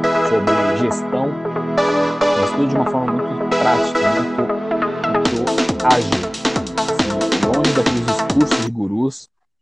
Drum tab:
HH |----------------|----------------|----------------|xxoxxxoxxxoxxxox|
SD |----------------|----------------|----------------|o--o--o-o--o----|
BD |----------------|----------------|----------------|o---o---o---o---|

HH |xxoxxxooxxoxxxox|
SD |o--o--o-o-----o-|
BD |o---o---o---o---|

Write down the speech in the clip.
sobre gestão, mas tudo de uma forma muito prática, muito, muito ágil. Assim, longe daqueles discursos de gurus